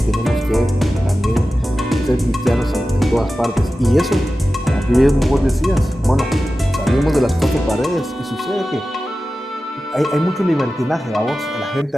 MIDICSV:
0, 0, Header, 1, 8, 480
1, 0, Start_track
1, 0, Tempo, 550459
1, 1192, Time_signature, 4, 2, 24, 8
1, 10304, End_track
2, 0, Start_track
2, 0, Title_t, "Clean electric guitar"
2, 0, Program_c, 0, 27
2, 220, Note_on_c, 0, 62, 86
2, 228, Note_on_c, 0, 69, 66
2, 228, Note_on_c, 0, 74, 93
2, 531, Note_off_c, 0, 62, 0
2, 532, Note_off_c, 0, 69, 0
2, 534, Note_off_c, 0, 74, 0
2, 1551, Note_on_c, 0, 62, 85
2, 1557, Note_on_c, 0, 69, 65
2, 1559, Note_on_c, 0, 71, 89
2, 1852, Note_off_c, 0, 62, 0
2, 1854, Note_off_c, 0, 69, 0
2, 1856, Note_off_c, 0, 71, 0
2, 2143, Note_on_c, 0, 62, 77
2, 2151, Note_on_c, 0, 69, 70
2, 2151, Note_on_c, 0, 71, 98
2, 2452, Note_off_c, 0, 62, 0
2, 2454, Note_off_c, 0, 69, 0
2, 2455, Note_off_c, 0, 71, 0
2, 2630, Note_on_c, 0, 78, 72
2, 2854, Note_off_c, 0, 78, 0
2, 2871, Note_on_c, 0, 74, 62
2, 3093, Note_off_c, 0, 74, 0
2, 3475, Note_on_c, 0, 60, 80
2, 3478, Note_on_c, 0, 66, 75
2, 3484, Note_on_c, 0, 71, 77
2, 3774, Note_off_c, 0, 60, 0
2, 3776, Note_off_c, 0, 66, 0
2, 3777, Note_off_c, 0, 71, 0
2, 4068, Note_on_c, 0, 60, 79
2, 4074, Note_on_c, 0, 66, 70
2, 4074, Note_on_c, 0, 71, 95
2, 4374, Note_off_c, 0, 60, 0
2, 4375, Note_off_c, 0, 66, 0
2, 4377, Note_off_c, 0, 71, 0
2, 5395, Note_on_c, 0, 60, 84
2, 5397, Note_on_c, 0, 66, 81
2, 5402, Note_on_c, 0, 69, 83
2, 5693, Note_off_c, 0, 60, 0
2, 5695, Note_off_c, 0, 66, 0
2, 5696, Note_off_c, 0, 69, 0
2, 5752, Note_on_c, 0, 76, 72
2, 5975, Note_off_c, 0, 76, 0
2, 5988, Note_on_c, 0, 60, 87
2, 5993, Note_on_c, 0, 66, 79
2, 5996, Note_on_c, 0, 71, 97
2, 5997, Note_on_c, 0, 74, 73
2, 6295, Note_off_c, 0, 60, 0
2, 6296, Note_off_c, 0, 66, 0
2, 6298, Note_off_c, 0, 71, 0
2, 6334, Note_off_c, 0, 74, 0
2, 6360, Note_on_c, 0, 78, 67
2, 6465, Note_off_c, 0, 78, 0
2, 6470, Note_on_c, 0, 76, 74
2, 6694, Note_off_c, 0, 76, 0
2, 6716, Note_on_c, 0, 81, 61
2, 6936, Note_off_c, 0, 81, 0
2, 10304, End_track
3, 0, Start_track
3, 0, Title_t, "Tenor saxophone"
3, 0, Program_c, 1, 66
3, 6945, Note_on_c, 1, 66, 90
3, 7912, Note_on_c, 1, 69, 100
3, 7925, Note_off_c, 1, 66, 0
3, 8389, Note_off_c, 1, 69, 0
3, 8394, Note_on_c, 1, 69, 89
3, 9318, Note_off_c, 1, 69, 0
3, 9834, Note_on_c, 1, 62, 109
3, 10304, Note_off_c, 1, 62, 0
3, 10304, End_track
4, 0, Start_track
4, 0, Title_t, "Reed electric piano"
4, 0, Program_c, 2, 4
4, 0, Note_on_c, 2, 57, 81
4, 0, Note_on_c, 2, 59, 74
4, 0, Note_on_c, 2, 62, 72
4, 0, Note_on_c, 2, 66, 76
4, 0, Note_on_c, 2, 71, 92
4, 437, Note_off_c, 2, 57, 0
4, 439, Note_off_c, 2, 59, 0
4, 442, Note_off_c, 2, 62, 0
4, 443, Note_off_c, 2, 66, 0
4, 446, Note_off_c, 2, 71, 0
4, 464, Note_on_c, 2, 57, 91
4, 467, Note_on_c, 2, 59, 82
4, 469, Note_on_c, 2, 62, 82
4, 471, Note_on_c, 2, 66, 81
4, 473, Note_on_c, 2, 71, 98
4, 805, Note_off_c, 2, 57, 0
4, 807, Note_off_c, 2, 59, 0
4, 808, Note_off_c, 2, 62, 0
4, 809, Note_off_c, 2, 66, 0
4, 810, Note_off_c, 2, 71, 0
4, 833, Note_on_c, 2, 57, 76
4, 835, Note_on_c, 2, 59, 67
4, 837, Note_on_c, 2, 62, 69
4, 839, Note_on_c, 2, 66, 67
4, 842, Note_on_c, 2, 76, 83
4, 929, Note_off_c, 2, 57, 0
4, 930, Note_off_c, 2, 59, 0
4, 931, Note_off_c, 2, 62, 0
4, 932, Note_off_c, 2, 66, 0
4, 934, Note_off_c, 2, 76, 0
4, 1189, Note_on_c, 2, 57, 80
4, 1190, Note_on_c, 2, 59, 70
4, 1192, Note_on_c, 2, 62, 71
4, 1194, Note_on_c, 2, 66, 74
4, 1195, Note_on_c, 2, 71, 86
4, 1296, Note_off_c, 2, 57, 0
4, 1297, Note_off_c, 2, 59, 0
4, 1298, Note_off_c, 2, 62, 0
4, 1298, Note_off_c, 2, 66, 0
4, 1299, Note_off_c, 2, 71, 0
4, 1420, Note_on_c, 2, 57, 83
4, 1424, Note_on_c, 2, 59, 79
4, 1428, Note_on_c, 2, 62, 78
4, 1432, Note_on_c, 2, 66, 77
4, 1436, Note_on_c, 2, 71, 89
4, 2359, Note_off_c, 2, 57, 0
4, 2361, Note_off_c, 2, 59, 0
4, 2363, Note_off_c, 2, 62, 0
4, 2365, Note_off_c, 2, 66, 0
4, 2367, Note_off_c, 2, 71, 0
4, 2383, Note_on_c, 2, 57, 94
4, 2387, Note_on_c, 2, 59, 82
4, 2388, Note_on_c, 2, 62, 84
4, 2390, Note_on_c, 2, 66, 79
4, 2393, Note_on_c, 2, 71, 100
4, 2724, Note_off_c, 2, 57, 0
4, 2727, Note_off_c, 2, 59, 0
4, 2727, Note_off_c, 2, 62, 0
4, 2728, Note_off_c, 2, 66, 0
4, 2729, Note_off_c, 2, 71, 0
4, 2756, Note_on_c, 2, 57, 76
4, 2757, Note_on_c, 2, 59, 69
4, 2760, Note_on_c, 2, 62, 72
4, 2761, Note_on_c, 2, 66, 68
4, 2763, Note_on_c, 2, 76, 84
4, 2851, Note_off_c, 2, 57, 0
4, 2851, Note_off_c, 2, 59, 0
4, 2853, Note_off_c, 2, 62, 0
4, 2853, Note_off_c, 2, 66, 0
4, 2854, Note_off_c, 2, 76, 0
4, 3105, Note_on_c, 2, 57, 79
4, 3108, Note_on_c, 2, 60, 71
4, 3108, Note_on_c, 2, 64, 73
4, 3112, Note_on_c, 2, 66, 73
4, 3114, Note_on_c, 2, 71, 88
4, 3214, Note_off_c, 2, 57, 0
4, 3216, Note_off_c, 2, 60, 0
4, 3216, Note_off_c, 2, 64, 0
4, 3218, Note_off_c, 2, 66, 0
4, 3219, Note_off_c, 2, 71, 0
4, 3342, Note_on_c, 2, 57, 84
4, 3347, Note_on_c, 2, 60, 76
4, 3350, Note_on_c, 2, 64, 78
4, 3356, Note_on_c, 2, 66, 78
4, 3360, Note_on_c, 2, 71, 94
4, 4280, Note_off_c, 2, 57, 0
4, 4283, Note_off_c, 2, 60, 0
4, 4284, Note_off_c, 2, 64, 0
4, 4287, Note_off_c, 2, 66, 0
4, 4289, Note_off_c, 2, 71, 0
4, 4305, Note_on_c, 2, 57, 89
4, 4307, Note_on_c, 2, 60, 81
4, 4310, Note_on_c, 2, 64, 84
4, 4310, Note_on_c, 2, 66, 84
4, 4314, Note_on_c, 2, 71, 101
4, 4645, Note_off_c, 2, 57, 0
4, 4646, Note_off_c, 2, 60, 0
4, 4648, Note_off_c, 2, 64, 0
4, 4648, Note_off_c, 2, 66, 0
4, 4650, Note_off_c, 2, 71, 0
4, 4672, Note_on_c, 2, 57, 74
4, 4674, Note_on_c, 2, 60, 68
4, 4676, Note_on_c, 2, 64, 70
4, 4679, Note_on_c, 2, 66, 70
4, 4680, Note_on_c, 2, 74, 82
4, 4769, Note_off_c, 2, 57, 0
4, 4770, Note_off_c, 2, 60, 0
4, 4771, Note_off_c, 2, 64, 0
4, 4773, Note_off_c, 2, 66, 0
4, 4773, Note_off_c, 2, 74, 0
4, 5024, Note_on_c, 2, 57, 82
4, 5026, Note_on_c, 2, 60, 72
4, 5029, Note_on_c, 2, 64, 73
4, 5031, Note_on_c, 2, 66, 69
4, 5032, Note_on_c, 2, 71, 88
4, 5134, Note_off_c, 2, 57, 0
4, 5134, Note_off_c, 2, 60, 0
4, 5136, Note_off_c, 2, 64, 0
4, 5137, Note_off_c, 2, 66, 0
4, 5138, Note_off_c, 2, 71, 0
4, 5258, Note_on_c, 2, 57, 84
4, 5263, Note_on_c, 2, 60, 79
4, 5267, Note_on_c, 2, 64, 80
4, 5271, Note_on_c, 2, 66, 78
4, 5274, Note_on_c, 2, 71, 90
4, 6198, Note_off_c, 2, 57, 0
4, 6201, Note_off_c, 2, 60, 0
4, 6203, Note_off_c, 2, 64, 0
4, 6205, Note_off_c, 2, 66, 0
4, 6206, Note_off_c, 2, 71, 0
4, 6222, Note_on_c, 2, 57, 86
4, 6224, Note_on_c, 2, 60, 83
4, 6227, Note_on_c, 2, 64, 78
4, 6228, Note_on_c, 2, 66, 78
4, 6231, Note_on_c, 2, 71, 97
4, 6564, Note_off_c, 2, 57, 0
4, 6565, Note_off_c, 2, 60, 0
4, 6566, Note_off_c, 2, 64, 0
4, 6567, Note_off_c, 2, 66, 0
4, 6569, Note_off_c, 2, 71, 0
4, 6595, Note_on_c, 2, 57, 86
4, 6597, Note_on_c, 2, 60, 78
4, 6600, Note_on_c, 2, 64, 80
4, 6600, Note_on_c, 2, 66, 78
4, 6606, Note_on_c, 2, 71, 94
4, 6691, Note_off_c, 2, 57, 0
4, 6691, Note_off_c, 2, 60, 0
4, 6693, Note_off_c, 2, 64, 0
4, 6693, Note_off_c, 2, 66, 0
4, 6696, Note_off_c, 2, 71, 0
4, 6944, Note_on_c, 2, 57, 67
4, 6948, Note_on_c, 2, 59, 62
4, 6953, Note_on_c, 2, 62, 60
4, 6959, Note_on_c, 2, 66, 62
4, 6962, Note_on_c, 2, 71, 76
4, 10304, Note_off_c, 2, 57, 0
4, 10304, Note_off_c, 2, 59, 0
4, 10304, Note_off_c, 2, 62, 0
4, 10304, Note_off_c, 2, 66, 0
4, 10304, Note_off_c, 2, 71, 0
4, 10304, End_track
5, 0, Start_track
5, 0, Title_t, "String section"
5, 0, Program_c, 3, 48
5, 6950, Note_on_c, 3, 57, 68
5, 6951, Note_on_c, 3, 62, 64
5, 6951, Note_on_c, 3, 71, 75
5, 10304, Note_off_c, 3, 57, 0
5, 10304, Note_off_c, 3, 62, 0
5, 10304, Note_off_c, 3, 71, 0
5, 10304, End_track
6, 0, Start_track
6, 0, Title_t, "Fingered electric bass"
6, 0, Program_c, 4, 33
6, 471, Note_on_c, 4, 30, 97
6, 1007, Note_off_c, 4, 30, 0
6, 1078, Note_on_c, 4, 35, 78
6, 1151, Note_off_c, 4, 35, 0
6, 1189, Note_on_c, 4, 35, 90
6, 1430, Note_off_c, 4, 35, 0
6, 1430, Note_on_c, 4, 33, 89
6, 1513, Note_off_c, 4, 33, 0
6, 1909, Note_on_c, 4, 33, 86
6, 1993, Note_off_c, 4, 33, 0
6, 2520, Note_on_c, 4, 30, 89
6, 2592, Note_off_c, 4, 30, 0
6, 3113, Note_on_c, 4, 33, 89
6, 3351, Note_off_c, 4, 33, 0
6, 3351, Note_on_c, 4, 30, 92
6, 3434, Note_off_c, 4, 30, 0
6, 3832, Note_on_c, 4, 30, 88
6, 3914, Note_off_c, 4, 30, 0
6, 4312, Note_on_c, 4, 28, 100
6, 4847, Note_off_c, 4, 28, 0
6, 4917, Note_on_c, 4, 33, 80
6, 4991, Note_off_c, 4, 33, 0
6, 5031, Note_on_c, 4, 33, 96
6, 5271, Note_off_c, 4, 33, 0
6, 5271, Note_on_c, 4, 30, 91
6, 5354, Note_off_c, 4, 30, 0
6, 5750, Note_on_c, 4, 30, 88
6, 5833, Note_off_c, 4, 30, 0
6, 6358, Note_on_c, 4, 40, 94
6, 6432, Note_off_c, 4, 40, 0
6, 10304, End_track
7, 0, Start_track
7, 0, Title_t, "Muted clean electric guitar strokes"
7, 831, Note_on_c, 9, 29, 83
7, 918, Note_off_c, 9, 29, 0
7, 946, Note_on_c, 9, 29, 31
7, 1034, Note_off_c, 9, 29, 0
7, 1182, Note_on_c, 9, 29, 100
7, 1269, Note_off_c, 9, 29, 0
7, 1312, Note_on_c, 9, 29, 32
7, 1400, Note_off_c, 9, 29, 0
7, 2754, Note_on_c, 9, 29, 83
7, 2841, Note_off_c, 9, 29, 0
7, 2862, Note_on_c, 9, 29, 30
7, 2949, Note_off_c, 9, 29, 0
7, 3104, Note_on_c, 9, 29, 101
7, 3191, Note_off_c, 9, 29, 0
7, 3234, Note_on_c, 9, 29, 32
7, 3321, Note_off_c, 9, 29, 0
7, 4677, Note_on_c, 9, 29, 89
7, 4764, Note_off_c, 9, 29, 0
7, 4786, Note_on_c, 9, 29, 32
7, 4873, Note_off_c, 9, 29, 0
7, 5027, Note_on_c, 9, 29, 105
7, 5115, Note_off_c, 9, 29, 0
7, 5155, Note_on_c, 9, 29, 33
7, 5242, Note_off_c, 9, 29, 0
7, 6599, Note_on_c, 9, 29, 88
7, 6686, Note_off_c, 9, 29, 0
7, 6707, Note_on_c, 9, 29, 32
7, 6795, Note_off_c, 9, 29, 0
7, 10304, End_track
8, 0, Start_track
8, 0, Title_t, "Drums"
8, 119, Note_on_c, 9, 42, 46
8, 119, Note_on_c, 9, 76, 80
8, 206, Note_off_c, 9, 42, 0
8, 206, Note_off_c, 9, 76, 0
8, 229, Note_on_c, 9, 36, 114
8, 231, Note_on_c, 9, 42, 63
8, 316, Note_off_c, 9, 36, 0
8, 318, Note_off_c, 9, 42, 0
8, 359, Note_on_c, 9, 42, 34
8, 446, Note_off_c, 9, 42, 0
8, 471, Note_on_c, 9, 46, 98
8, 558, Note_off_c, 9, 46, 0
8, 599, Note_on_c, 9, 42, 47
8, 687, Note_off_c, 9, 42, 0
8, 709, Note_on_c, 9, 36, 99
8, 710, Note_on_c, 9, 38, 110
8, 712, Note_on_c, 9, 42, 59
8, 796, Note_off_c, 9, 36, 0
8, 798, Note_off_c, 9, 38, 0
8, 799, Note_off_c, 9, 42, 0
8, 840, Note_on_c, 9, 42, 33
8, 928, Note_off_c, 9, 42, 0
8, 951, Note_on_c, 9, 46, 99
8, 1039, Note_off_c, 9, 46, 0
8, 1079, Note_on_c, 9, 42, 48
8, 1079, Note_on_c, 9, 76, 74
8, 1166, Note_off_c, 9, 42, 0
8, 1166, Note_off_c, 9, 76, 0
8, 1189, Note_on_c, 9, 36, 105
8, 1193, Note_on_c, 9, 42, 63
8, 1276, Note_off_c, 9, 36, 0
8, 1281, Note_off_c, 9, 42, 0
8, 1320, Note_on_c, 9, 42, 36
8, 1407, Note_off_c, 9, 42, 0
8, 1433, Note_on_c, 9, 46, 91
8, 1520, Note_off_c, 9, 46, 0
8, 1559, Note_on_c, 9, 42, 47
8, 1559, Note_on_c, 9, 76, 74
8, 1646, Note_off_c, 9, 42, 0
8, 1646, Note_off_c, 9, 76, 0
8, 1670, Note_on_c, 9, 36, 98
8, 1670, Note_on_c, 9, 38, 109
8, 1671, Note_on_c, 9, 42, 60
8, 1757, Note_off_c, 9, 36, 0
8, 1757, Note_off_c, 9, 38, 0
8, 1759, Note_off_c, 9, 42, 0
8, 1800, Note_on_c, 9, 42, 37
8, 1887, Note_off_c, 9, 42, 0
8, 1912, Note_on_c, 9, 46, 96
8, 1999, Note_off_c, 9, 46, 0
8, 2041, Note_on_c, 9, 42, 49
8, 2041, Note_on_c, 9, 76, 80
8, 2128, Note_off_c, 9, 42, 0
8, 2128, Note_off_c, 9, 76, 0
8, 2150, Note_on_c, 9, 36, 110
8, 2154, Note_on_c, 9, 42, 64
8, 2238, Note_off_c, 9, 36, 0
8, 2241, Note_off_c, 9, 42, 0
8, 2282, Note_on_c, 9, 42, 35
8, 2369, Note_off_c, 9, 42, 0
8, 2395, Note_on_c, 9, 46, 96
8, 2482, Note_off_c, 9, 46, 0
8, 2523, Note_on_c, 9, 42, 51
8, 2610, Note_off_c, 9, 42, 0
8, 2632, Note_on_c, 9, 36, 100
8, 2632, Note_on_c, 9, 38, 107
8, 2634, Note_on_c, 9, 42, 62
8, 2719, Note_off_c, 9, 36, 0
8, 2720, Note_off_c, 9, 38, 0
8, 2721, Note_off_c, 9, 42, 0
8, 2763, Note_on_c, 9, 42, 36
8, 2850, Note_off_c, 9, 42, 0
8, 2874, Note_on_c, 9, 46, 95
8, 2961, Note_off_c, 9, 46, 0
8, 3002, Note_on_c, 9, 42, 52
8, 3002, Note_on_c, 9, 76, 77
8, 3089, Note_off_c, 9, 42, 0
8, 3089, Note_off_c, 9, 76, 0
8, 3112, Note_on_c, 9, 36, 108
8, 3115, Note_on_c, 9, 42, 65
8, 3200, Note_off_c, 9, 36, 0
8, 3203, Note_off_c, 9, 42, 0
8, 3243, Note_on_c, 9, 42, 36
8, 3330, Note_off_c, 9, 42, 0
8, 3355, Note_on_c, 9, 46, 94
8, 3442, Note_off_c, 9, 46, 0
8, 3484, Note_on_c, 9, 42, 51
8, 3484, Note_on_c, 9, 76, 78
8, 3571, Note_off_c, 9, 42, 0
8, 3571, Note_off_c, 9, 76, 0
8, 3592, Note_on_c, 9, 36, 95
8, 3595, Note_on_c, 9, 38, 110
8, 3597, Note_on_c, 9, 42, 64
8, 3680, Note_off_c, 9, 36, 0
8, 3683, Note_off_c, 9, 38, 0
8, 3684, Note_off_c, 9, 42, 0
8, 3723, Note_on_c, 9, 42, 38
8, 3810, Note_off_c, 9, 42, 0
8, 3835, Note_on_c, 9, 46, 99
8, 3922, Note_off_c, 9, 46, 0
8, 3962, Note_on_c, 9, 42, 51
8, 3962, Note_on_c, 9, 76, 84
8, 4049, Note_off_c, 9, 42, 0
8, 4049, Note_off_c, 9, 76, 0
8, 4072, Note_on_c, 9, 36, 112
8, 4072, Note_on_c, 9, 42, 69
8, 4159, Note_off_c, 9, 36, 0
8, 4159, Note_off_c, 9, 42, 0
8, 4201, Note_on_c, 9, 42, 36
8, 4288, Note_off_c, 9, 42, 0
8, 4312, Note_on_c, 9, 46, 94
8, 4399, Note_off_c, 9, 46, 0
8, 4440, Note_on_c, 9, 42, 52
8, 4527, Note_off_c, 9, 42, 0
8, 4550, Note_on_c, 9, 38, 111
8, 4551, Note_on_c, 9, 36, 96
8, 4551, Note_on_c, 9, 42, 66
8, 4637, Note_off_c, 9, 38, 0
8, 4638, Note_off_c, 9, 36, 0
8, 4638, Note_off_c, 9, 42, 0
8, 4680, Note_on_c, 9, 42, 34
8, 4767, Note_off_c, 9, 42, 0
8, 4790, Note_on_c, 9, 46, 99
8, 4877, Note_off_c, 9, 46, 0
8, 4918, Note_on_c, 9, 42, 53
8, 4918, Note_on_c, 9, 76, 82
8, 5005, Note_off_c, 9, 42, 0
8, 5005, Note_off_c, 9, 76, 0
8, 5030, Note_on_c, 9, 36, 111
8, 5031, Note_on_c, 9, 42, 66
8, 5117, Note_off_c, 9, 36, 0
8, 5118, Note_off_c, 9, 42, 0
8, 5159, Note_on_c, 9, 42, 37
8, 5246, Note_off_c, 9, 42, 0
8, 5270, Note_on_c, 9, 46, 96
8, 5357, Note_off_c, 9, 46, 0
8, 5398, Note_on_c, 9, 42, 53
8, 5398, Note_on_c, 9, 76, 78
8, 5485, Note_off_c, 9, 42, 0
8, 5485, Note_off_c, 9, 76, 0
8, 5509, Note_on_c, 9, 36, 98
8, 5509, Note_on_c, 9, 38, 111
8, 5510, Note_on_c, 9, 42, 68
8, 5596, Note_off_c, 9, 38, 0
8, 5597, Note_off_c, 9, 36, 0
8, 5597, Note_off_c, 9, 42, 0
8, 5638, Note_on_c, 9, 42, 39
8, 5725, Note_off_c, 9, 42, 0
8, 5749, Note_on_c, 9, 38, 37
8, 5750, Note_on_c, 9, 46, 98
8, 5836, Note_off_c, 9, 38, 0
8, 5837, Note_off_c, 9, 46, 0
8, 5876, Note_on_c, 9, 42, 52
8, 5876, Note_on_c, 9, 76, 86
8, 5963, Note_off_c, 9, 42, 0
8, 5963, Note_off_c, 9, 76, 0
8, 5989, Note_on_c, 9, 36, 115
8, 5990, Note_on_c, 9, 42, 73
8, 6076, Note_off_c, 9, 36, 0
8, 6077, Note_off_c, 9, 42, 0
8, 6118, Note_on_c, 9, 42, 38
8, 6205, Note_off_c, 9, 42, 0
8, 6230, Note_on_c, 9, 46, 95
8, 6317, Note_off_c, 9, 46, 0
8, 6359, Note_on_c, 9, 42, 57
8, 6446, Note_off_c, 9, 42, 0
8, 6469, Note_on_c, 9, 36, 98
8, 6469, Note_on_c, 9, 38, 112
8, 6470, Note_on_c, 9, 42, 67
8, 6556, Note_off_c, 9, 38, 0
8, 6557, Note_off_c, 9, 36, 0
8, 6557, Note_off_c, 9, 42, 0
8, 6597, Note_on_c, 9, 42, 38
8, 6685, Note_off_c, 9, 42, 0
8, 6710, Note_on_c, 9, 46, 95
8, 6797, Note_off_c, 9, 46, 0
8, 6839, Note_on_c, 9, 42, 56
8, 6839, Note_on_c, 9, 76, 81
8, 6926, Note_off_c, 9, 42, 0
8, 6926, Note_off_c, 9, 76, 0
8, 7318, Note_on_c, 9, 76, 64
8, 7405, Note_off_c, 9, 76, 0
8, 7799, Note_on_c, 9, 76, 70
8, 7887, Note_off_c, 9, 76, 0
8, 8761, Note_on_c, 9, 76, 72
8, 8848, Note_off_c, 9, 76, 0
8, 9239, Note_on_c, 9, 76, 66
8, 9326, Note_off_c, 9, 76, 0
8, 9721, Note_on_c, 9, 76, 69
8, 9808, Note_off_c, 9, 76, 0
8, 10304, End_track
0, 0, End_of_file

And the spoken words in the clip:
tenemos que también ser cristianos en, todas partes. Y eso, como bien vos decías, bueno, salimos de las cuatro paredes y sucede que hay, hay mucho libertinaje, vamos, la gente